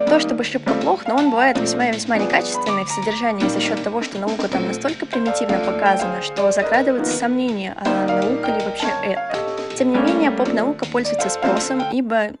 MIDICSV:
0, 0, Header, 1, 5, 480
1, 0, Start_track
1, 0, Key_signature, -2, "major"
1, 0, Tempo, 370828
1, 88, Time_signature, 4, 2, 24, 8
1, 15431, End_track
2, 0, Start_track
2, 0, Title_t, "Grand piano"
2, 0, Program_c, 0, 0
2, 0, Note_on_c, 0, 74, 76
2, 85, Note_on_c, 0, 55, 69
2, 94, Note_on_c, 0, 58, 65
2, 96, Note_on_c, 0, 62, 64
2, 106, Note_on_c, 0, 63, 78
2, 359, Note_off_c, 0, 55, 0
2, 364, Note_off_c, 0, 58, 0
2, 364, Note_off_c, 0, 62, 0
2, 370, Note_off_c, 0, 63, 0
2, 372, Note_off_c, 0, 74, 0
2, 858, Note_on_c, 0, 55, 77
2, 861, Note_on_c, 0, 57, 73
2, 867, Note_on_c, 0, 60, 70
2, 874, Note_on_c, 0, 65, 83
2, 1023, Note_off_c, 0, 55, 0
2, 1025, Note_off_c, 0, 57, 0
2, 1028, Note_off_c, 0, 60, 0
2, 1032, Note_off_c, 0, 65, 0
2, 1371, Note_on_c, 0, 77, 94
2, 1533, Note_off_c, 0, 77, 0
2, 1546, Note_on_c, 0, 81, 96
2, 1831, Note_off_c, 0, 81, 0
2, 1840, Note_on_c, 0, 77, 77
2, 2005, Note_on_c, 0, 53, 76
2, 2012, Note_on_c, 0, 57, 70
2, 2012, Note_on_c, 0, 60, 70
2, 2019, Note_on_c, 0, 62, 79
2, 2278, Note_off_c, 0, 53, 0
2, 2281, Note_off_c, 0, 77, 0
2, 2282, Note_off_c, 0, 57, 0
2, 2282, Note_off_c, 0, 60, 0
2, 2285, Note_off_c, 0, 62, 0
2, 2781, Note_on_c, 0, 53, 70
2, 2785, Note_on_c, 0, 59, 65
2, 2787, Note_on_c, 0, 68, 62
2, 2797, Note_on_c, 0, 62, 78
2, 3289, Note_on_c, 0, 83, 103
2, 3407, Note_off_c, 0, 53, 0
2, 3408, Note_off_c, 0, 59, 0
2, 3409, Note_off_c, 0, 68, 0
2, 3414, Note_off_c, 0, 62, 0
2, 3451, Note_off_c, 0, 83, 0
2, 3475, Note_on_c, 0, 86, 110
2, 3754, Note_off_c, 0, 86, 0
2, 3755, Note_on_c, 0, 82, 101
2, 4198, Note_off_c, 0, 82, 0
2, 4408, Note_on_c, 0, 51, 77
2, 4415, Note_on_c, 0, 55, 72
2, 4416, Note_on_c, 0, 58, 71
2, 4424, Note_on_c, 0, 62, 87
2, 4886, Note_off_c, 0, 51, 0
2, 4890, Note_off_c, 0, 55, 0
2, 4891, Note_off_c, 0, 58, 0
2, 4894, Note_off_c, 0, 62, 0
2, 5845, Note_on_c, 0, 50, 61
2, 5854, Note_on_c, 0, 53, 56
2, 5857, Note_on_c, 0, 57, 59
2, 5862, Note_on_c, 0, 60, 67
2, 6117, Note_off_c, 0, 50, 0
2, 6122, Note_off_c, 0, 53, 0
2, 6123, Note_off_c, 0, 57, 0
2, 6126, Note_off_c, 0, 60, 0
2, 6637, Note_on_c, 0, 72, 77
2, 6797, Note_off_c, 0, 72, 0
2, 6819, Note_on_c, 0, 77, 88
2, 6830, Note_on_c, 0, 74, 62
2, 6834, Note_on_c, 0, 69, 62
2, 7094, Note_off_c, 0, 77, 0
2, 7102, Note_on_c, 0, 50, 73
2, 7107, Note_on_c, 0, 53, 68
2, 7108, Note_on_c, 0, 57, 66
2, 7109, Note_off_c, 0, 69, 0
2, 7110, Note_off_c, 0, 74, 0
2, 7111, Note_on_c, 0, 62, 80
2, 7114, Note_on_c, 0, 77, 89
2, 7129, Note_on_c, 0, 69, 63
2, 7129, Note_on_c, 0, 74, 65
2, 7579, Note_on_c, 0, 79, 93
2, 7605, Note_off_c, 0, 77, 0
2, 7726, Note_off_c, 0, 50, 0
2, 7729, Note_off_c, 0, 53, 0
2, 7729, Note_off_c, 0, 57, 0
2, 7730, Note_off_c, 0, 69, 0
2, 7730, Note_off_c, 0, 74, 0
2, 7731, Note_off_c, 0, 62, 0
2, 7757, Note_on_c, 0, 77, 89
2, 7766, Note_off_c, 0, 79, 0
2, 7779, Note_on_c, 0, 68, 66
2, 7783, Note_on_c, 0, 72, 67
2, 8246, Note_on_c, 0, 74, 85
2, 8255, Note_off_c, 0, 77, 0
2, 8557, Note_off_c, 0, 74, 0
2, 8566, Note_on_c, 0, 75, 80
2, 8582, Note_on_c, 0, 70, 60
2, 8583, Note_on_c, 0, 71, 57
2, 8680, Note_off_c, 0, 68, 0
2, 8682, Note_off_c, 0, 72, 0
2, 9029, Note_on_c, 0, 51, 65
2, 9032, Note_on_c, 0, 58, 60
2, 9033, Note_on_c, 0, 53, 58
2, 9044, Note_on_c, 0, 59, 69
2, 9169, Note_off_c, 0, 75, 0
2, 9188, Note_off_c, 0, 51, 0
2, 9189, Note_off_c, 0, 53, 0
2, 9189, Note_off_c, 0, 58, 0
2, 9195, Note_off_c, 0, 59, 0
2, 9473, Note_off_c, 0, 70, 0
2, 9474, Note_off_c, 0, 71, 0
2, 10165, Note_on_c, 0, 63, 70
2, 10166, Note_on_c, 0, 55, 62
2, 10168, Note_on_c, 0, 72, 79
2, 10177, Note_on_c, 0, 58, 67
2, 10181, Note_on_c, 0, 62, 79
2, 10236, Note_off_c, 0, 72, 0
2, 10471, Note_on_c, 0, 77, 105
2, 10500, Note_on_c, 0, 70, 67
2, 10501, Note_on_c, 0, 74, 65
2, 10888, Note_off_c, 0, 55, 0
2, 10888, Note_off_c, 0, 63, 0
2, 10894, Note_off_c, 0, 58, 0
2, 10896, Note_off_c, 0, 62, 0
2, 10916, Note_off_c, 0, 77, 0
2, 10922, Note_on_c, 0, 79, 90
2, 10957, Note_off_c, 0, 70, 0
2, 10970, Note_on_c, 0, 75, 69
2, 10977, Note_on_c, 0, 70, 69
2, 11388, Note_on_c, 0, 81, 98
2, 11394, Note_off_c, 0, 74, 0
2, 11431, Note_off_c, 0, 79, 0
2, 11448, Note_on_c, 0, 73, 74
2, 11572, Note_off_c, 0, 75, 0
2, 11575, Note_off_c, 0, 70, 0
2, 11854, Note_off_c, 0, 81, 0
2, 11862, Note_on_c, 0, 77, 88
2, 12032, Note_on_c, 0, 75, 79
2, 12049, Note_off_c, 0, 77, 0
2, 12091, Note_on_c, 0, 67, 56
2, 12093, Note_on_c, 0, 69, 60
2, 12348, Note_off_c, 0, 73, 0
2, 12869, Note_on_c, 0, 57, 77
2, 12870, Note_on_c, 0, 55, 85
2, 12879, Note_on_c, 0, 58, 78
2, 12886, Note_on_c, 0, 61, 98
2, 13272, Note_off_c, 0, 75, 0
2, 13302, Note_off_c, 0, 67, 0
2, 13303, Note_off_c, 0, 69, 0
2, 13492, Note_off_c, 0, 57, 0
2, 13493, Note_off_c, 0, 55, 0
2, 13497, Note_off_c, 0, 58, 0
2, 13501, Note_off_c, 0, 61, 0
2, 13517, Note_on_c, 0, 53, 54
2, 13527, Note_on_c, 0, 57, 50
2, 13532, Note_on_c, 0, 60, 52
2, 13536, Note_on_c, 0, 62, 64
2, 13796, Note_off_c, 0, 53, 0
2, 13801, Note_off_c, 0, 57, 0
2, 13803, Note_off_c, 0, 60, 0
2, 13805, Note_off_c, 0, 62, 0
2, 14296, Note_on_c, 0, 74, 74
2, 14477, Note_on_c, 0, 77, 86
2, 14487, Note_off_c, 0, 74, 0
2, 14499, Note_on_c, 0, 69, 63
2, 14507, Note_on_c, 0, 72, 60
2, 14765, Note_off_c, 0, 77, 0
2, 14782, Note_off_c, 0, 72, 0
2, 14785, Note_off_c, 0, 69, 0
2, 14785, Note_on_c, 0, 77, 103
2, 14798, Note_on_c, 0, 53, 68
2, 14801, Note_on_c, 0, 72, 68
2, 14805, Note_on_c, 0, 69, 64
2, 14807, Note_on_c, 0, 57, 68
2, 14813, Note_on_c, 0, 60, 69
2, 14823, Note_on_c, 0, 62, 76
2, 14955, Note_off_c, 0, 53, 0
2, 14960, Note_off_c, 0, 57, 0
2, 14963, Note_off_c, 0, 60, 0
2, 14968, Note_off_c, 0, 62, 0
2, 15262, Note_on_c, 0, 79, 85
2, 15284, Note_off_c, 0, 77, 0
2, 15410, Note_off_c, 0, 72, 0
2, 15411, Note_off_c, 0, 69, 0
2, 15431, Note_off_c, 0, 79, 0
2, 15431, End_track
3, 0, Start_track
3, 0, Title_t, "Upright bass"
3, 0, Program_c, 1, 32
3, 80, Note_on_c, 1, 39, 92
3, 549, Note_off_c, 1, 39, 0
3, 566, Note_on_c, 1, 38, 93
3, 1032, Note_off_c, 1, 38, 0
3, 1044, Note_on_c, 1, 41, 85
3, 1327, Note_off_c, 1, 41, 0
3, 1527, Note_on_c, 1, 43, 93
3, 1992, Note_off_c, 1, 43, 0
3, 2011, Note_on_c, 1, 46, 91
3, 2475, Note_off_c, 1, 46, 0
3, 2481, Note_on_c, 1, 45, 98
3, 2949, Note_off_c, 1, 45, 0
3, 2969, Note_on_c, 1, 43, 87
3, 3433, Note_off_c, 1, 43, 0
3, 3449, Note_on_c, 1, 38, 96
3, 3913, Note_off_c, 1, 38, 0
3, 3922, Note_on_c, 1, 36, 87
3, 4389, Note_off_c, 1, 36, 0
3, 4402, Note_on_c, 1, 34, 96
3, 4869, Note_off_c, 1, 34, 0
3, 4879, Note_on_c, 1, 33, 82
3, 5159, Note_off_c, 1, 33, 0
3, 5340, Note_on_c, 1, 36, 94
3, 5817, Note_off_c, 1, 36, 0
3, 5841, Note_on_c, 1, 34, 83
3, 6308, Note_off_c, 1, 34, 0
3, 6320, Note_on_c, 1, 38, 83
3, 6788, Note_off_c, 1, 38, 0
3, 6802, Note_on_c, 1, 41, 78
3, 7266, Note_off_c, 1, 41, 0
3, 7274, Note_on_c, 1, 39, 85
3, 7560, Note_off_c, 1, 39, 0
3, 7763, Note_on_c, 1, 38, 87
3, 8229, Note_off_c, 1, 38, 0
3, 8237, Note_on_c, 1, 41, 87
3, 8706, Note_off_c, 1, 41, 0
3, 8717, Note_on_c, 1, 43, 76
3, 9186, Note_off_c, 1, 43, 0
3, 9201, Note_on_c, 1, 39, 90
3, 9669, Note_off_c, 1, 39, 0
3, 9677, Note_on_c, 1, 36, 86
3, 10147, Note_off_c, 1, 36, 0
3, 10164, Note_on_c, 1, 38, 86
3, 10631, Note_off_c, 1, 38, 0
3, 10639, Note_on_c, 1, 34, 81
3, 11108, Note_off_c, 1, 34, 0
3, 11123, Note_on_c, 1, 36, 86
3, 11591, Note_off_c, 1, 36, 0
3, 11601, Note_on_c, 1, 31, 85
3, 12070, Note_off_c, 1, 31, 0
3, 12085, Note_on_c, 1, 33, 86
3, 12552, Note_off_c, 1, 33, 0
3, 12562, Note_on_c, 1, 34, 77
3, 13031, Note_off_c, 1, 34, 0
3, 13045, Note_on_c, 1, 36, 84
3, 13513, Note_off_c, 1, 36, 0
3, 13523, Note_on_c, 1, 38, 81
3, 13992, Note_off_c, 1, 38, 0
3, 14006, Note_on_c, 1, 39, 88
3, 14474, Note_off_c, 1, 39, 0
3, 14488, Note_on_c, 1, 41, 82
3, 14956, Note_off_c, 1, 41, 0
3, 14972, Note_on_c, 1, 38, 91
3, 15431, Note_off_c, 1, 38, 0
3, 15431, End_track
4, 0, Start_track
4, 0, Title_t, "Muted upright bass strokes"
4, 1345, Note_on_c, 9, 29, 42
4, 1474, Note_off_c, 9, 29, 0
4, 5167, Note_on_c, 9, 29, 45
4, 5296, Note_off_c, 9, 29, 0
4, 7584, Note_on_c, 9, 29, 38
4, 7713, Note_off_c, 9, 29, 0
4, 15431, End_track
5, 0, Start_track
5, 0, Title_t, "Drums"
5, 88, Note_on_c, 9, 36, 22
5, 90, Note_on_c, 9, 51, 62
5, 218, Note_off_c, 9, 36, 0
5, 220, Note_off_c, 9, 51, 0
5, 569, Note_on_c, 9, 36, 28
5, 569, Note_on_c, 9, 44, 63
5, 569, Note_on_c, 9, 51, 67
5, 698, Note_off_c, 9, 36, 0
5, 698, Note_off_c, 9, 44, 0
5, 698, Note_off_c, 9, 51, 0
5, 874, Note_on_c, 9, 51, 49
5, 878, Note_on_c, 9, 38, 40
5, 1004, Note_off_c, 9, 51, 0
5, 1008, Note_off_c, 9, 38, 0
5, 1047, Note_on_c, 9, 36, 26
5, 1049, Note_on_c, 9, 51, 67
5, 1177, Note_off_c, 9, 36, 0
5, 1178, Note_off_c, 9, 51, 0
5, 1522, Note_on_c, 9, 44, 61
5, 1522, Note_on_c, 9, 51, 77
5, 1528, Note_on_c, 9, 36, 27
5, 1651, Note_off_c, 9, 44, 0
5, 1651, Note_off_c, 9, 51, 0
5, 1658, Note_off_c, 9, 36, 0
5, 2009, Note_on_c, 9, 36, 27
5, 2010, Note_on_c, 9, 51, 64
5, 2139, Note_off_c, 9, 36, 0
5, 2140, Note_off_c, 9, 51, 0
5, 2317, Note_on_c, 9, 38, 33
5, 2446, Note_off_c, 9, 38, 0
5, 2489, Note_on_c, 9, 36, 20
5, 2493, Note_on_c, 9, 44, 66
5, 2493, Note_on_c, 9, 51, 77
5, 2618, Note_off_c, 9, 36, 0
5, 2623, Note_off_c, 9, 44, 0
5, 2623, Note_off_c, 9, 51, 0
5, 2656, Note_on_c, 9, 38, 28
5, 2786, Note_off_c, 9, 38, 0
5, 2824, Note_on_c, 9, 38, 50
5, 2953, Note_off_c, 9, 38, 0
5, 2971, Note_on_c, 9, 36, 26
5, 2972, Note_on_c, 9, 51, 65
5, 3100, Note_off_c, 9, 36, 0
5, 3101, Note_off_c, 9, 51, 0
5, 3444, Note_on_c, 9, 44, 67
5, 3444, Note_on_c, 9, 51, 71
5, 3447, Note_on_c, 9, 36, 29
5, 3574, Note_off_c, 9, 44, 0
5, 3574, Note_off_c, 9, 51, 0
5, 3576, Note_off_c, 9, 36, 0
5, 3742, Note_on_c, 9, 51, 47
5, 3871, Note_off_c, 9, 51, 0
5, 3912, Note_on_c, 9, 51, 66
5, 3923, Note_on_c, 9, 36, 25
5, 4042, Note_off_c, 9, 51, 0
5, 4052, Note_off_c, 9, 36, 0
5, 4403, Note_on_c, 9, 36, 21
5, 4403, Note_on_c, 9, 44, 52
5, 4403, Note_on_c, 9, 51, 74
5, 4533, Note_off_c, 9, 36, 0
5, 4533, Note_off_c, 9, 44, 0
5, 4533, Note_off_c, 9, 51, 0
5, 4575, Note_on_c, 9, 38, 28
5, 4694, Note_on_c, 9, 51, 50
5, 4705, Note_off_c, 9, 38, 0
5, 4725, Note_on_c, 9, 38, 49
5, 4824, Note_off_c, 9, 51, 0
5, 4854, Note_off_c, 9, 38, 0
5, 4877, Note_on_c, 9, 51, 67
5, 4883, Note_on_c, 9, 36, 26
5, 5006, Note_off_c, 9, 51, 0
5, 5012, Note_off_c, 9, 36, 0
5, 5195, Note_on_c, 9, 38, 61
5, 5325, Note_off_c, 9, 38, 0
5, 5362, Note_on_c, 9, 44, 63
5, 5492, Note_off_c, 9, 44, 0
5, 5526, Note_on_c, 9, 38, 66
5, 5656, Note_off_c, 9, 38, 0
5, 5683, Note_on_c, 9, 38, 84
5, 5812, Note_off_c, 9, 38, 0
5, 5847, Note_on_c, 9, 36, 65
5, 5848, Note_on_c, 9, 49, 69
5, 5976, Note_off_c, 9, 36, 0
5, 5977, Note_off_c, 9, 49, 0
5, 6321, Note_on_c, 9, 44, 58
5, 6321, Note_on_c, 9, 51, 66
5, 6325, Note_on_c, 9, 36, 24
5, 6450, Note_off_c, 9, 44, 0
5, 6450, Note_off_c, 9, 51, 0
5, 6455, Note_off_c, 9, 36, 0
5, 6620, Note_on_c, 9, 51, 44
5, 6749, Note_off_c, 9, 51, 0
5, 6803, Note_on_c, 9, 51, 59
5, 6806, Note_on_c, 9, 36, 18
5, 6933, Note_off_c, 9, 51, 0
5, 6935, Note_off_c, 9, 36, 0
5, 7109, Note_on_c, 9, 36, 80
5, 7111, Note_on_c, 9, 49, 71
5, 7239, Note_off_c, 9, 36, 0
5, 7240, Note_off_c, 9, 49, 0
5, 7286, Note_on_c, 9, 44, 51
5, 7416, Note_off_c, 9, 44, 0
5, 7579, Note_on_c, 9, 51, 44
5, 7708, Note_off_c, 9, 51, 0
5, 7760, Note_on_c, 9, 51, 57
5, 7763, Note_on_c, 9, 36, 23
5, 7890, Note_off_c, 9, 51, 0
5, 7892, Note_off_c, 9, 36, 0
5, 8242, Note_on_c, 9, 36, 22
5, 8242, Note_on_c, 9, 44, 60
5, 8242, Note_on_c, 9, 51, 65
5, 8372, Note_off_c, 9, 36, 0
5, 8372, Note_off_c, 9, 44, 0
5, 8372, Note_off_c, 9, 51, 0
5, 8535, Note_on_c, 9, 51, 44
5, 8664, Note_off_c, 9, 51, 0
5, 8720, Note_on_c, 9, 51, 57
5, 8721, Note_on_c, 9, 36, 18
5, 8850, Note_off_c, 9, 51, 0
5, 8851, Note_off_c, 9, 36, 0
5, 9197, Note_on_c, 9, 44, 54
5, 9197, Note_on_c, 9, 51, 69
5, 9201, Note_on_c, 9, 36, 25
5, 9327, Note_off_c, 9, 44, 0
5, 9327, Note_off_c, 9, 51, 0
5, 9330, Note_off_c, 9, 36, 0
5, 9685, Note_on_c, 9, 36, 19
5, 9687, Note_on_c, 9, 51, 54
5, 9815, Note_off_c, 9, 36, 0
5, 9816, Note_off_c, 9, 51, 0
5, 10161, Note_on_c, 9, 44, 54
5, 10161, Note_on_c, 9, 51, 70
5, 10163, Note_on_c, 9, 36, 24
5, 10291, Note_off_c, 9, 44, 0
5, 10291, Note_off_c, 9, 51, 0
5, 10293, Note_off_c, 9, 36, 0
5, 10458, Note_on_c, 9, 51, 45
5, 10588, Note_off_c, 9, 51, 0
5, 10638, Note_on_c, 9, 51, 64
5, 10645, Note_on_c, 9, 36, 24
5, 10768, Note_off_c, 9, 51, 0
5, 10774, Note_off_c, 9, 36, 0
5, 10948, Note_on_c, 9, 36, 57
5, 11077, Note_off_c, 9, 36, 0
5, 11127, Note_on_c, 9, 36, 25
5, 11127, Note_on_c, 9, 44, 60
5, 11127, Note_on_c, 9, 51, 72
5, 11256, Note_off_c, 9, 44, 0
5, 11256, Note_off_c, 9, 51, 0
5, 11257, Note_off_c, 9, 36, 0
5, 11420, Note_on_c, 9, 51, 62
5, 11424, Note_on_c, 9, 38, 78
5, 11549, Note_off_c, 9, 51, 0
5, 11553, Note_off_c, 9, 38, 0
5, 12088, Note_on_c, 9, 44, 64
5, 12088, Note_on_c, 9, 51, 60
5, 12089, Note_on_c, 9, 36, 21
5, 12217, Note_off_c, 9, 44, 0
5, 12217, Note_off_c, 9, 51, 0
5, 12218, Note_off_c, 9, 36, 0
5, 12256, Note_on_c, 9, 38, 27
5, 12386, Note_off_c, 9, 38, 0
5, 12392, Note_on_c, 9, 51, 47
5, 12404, Note_on_c, 9, 38, 44
5, 12522, Note_off_c, 9, 51, 0
5, 12534, Note_off_c, 9, 38, 0
5, 12558, Note_on_c, 9, 51, 60
5, 12565, Note_on_c, 9, 36, 21
5, 12688, Note_off_c, 9, 51, 0
5, 12695, Note_off_c, 9, 36, 0
5, 13038, Note_on_c, 9, 44, 61
5, 13038, Note_on_c, 9, 51, 74
5, 13045, Note_on_c, 9, 36, 20
5, 13168, Note_off_c, 9, 44, 0
5, 13168, Note_off_c, 9, 51, 0
5, 13175, Note_off_c, 9, 36, 0
5, 13529, Note_on_c, 9, 36, 20
5, 13531, Note_on_c, 9, 51, 59
5, 13658, Note_off_c, 9, 36, 0
5, 13660, Note_off_c, 9, 51, 0
5, 14013, Note_on_c, 9, 36, 25
5, 14015, Note_on_c, 9, 44, 55
5, 14015, Note_on_c, 9, 51, 70
5, 14142, Note_off_c, 9, 36, 0
5, 14145, Note_off_c, 9, 44, 0
5, 14145, Note_off_c, 9, 51, 0
5, 14317, Note_on_c, 9, 51, 44
5, 14446, Note_off_c, 9, 51, 0
5, 14492, Note_on_c, 9, 36, 22
5, 14496, Note_on_c, 9, 51, 61
5, 14622, Note_off_c, 9, 36, 0
5, 14625, Note_off_c, 9, 51, 0
5, 14804, Note_on_c, 9, 38, 39
5, 14934, Note_off_c, 9, 38, 0
5, 14970, Note_on_c, 9, 44, 62
5, 14970, Note_on_c, 9, 51, 68
5, 14975, Note_on_c, 9, 36, 17
5, 15100, Note_off_c, 9, 44, 0
5, 15100, Note_off_c, 9, 51, 0
5, 15104, Note_off_c, 9, 36, 0
5, 15270, Note_on_c, 9, 51, 44
5, 15399, Note_off_c, 9, 51, 0
5, 15431, End_track
0, 0, End_of_file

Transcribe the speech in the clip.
то чтобы шибко плох, но он бывает весьма и весьма некачественный в содержании за счет того, что наука там настолько примитивно показана, что закрадывается сомнение, а наука ли вообще это. Тем не менее, поп-наука пользуется спросом, ибо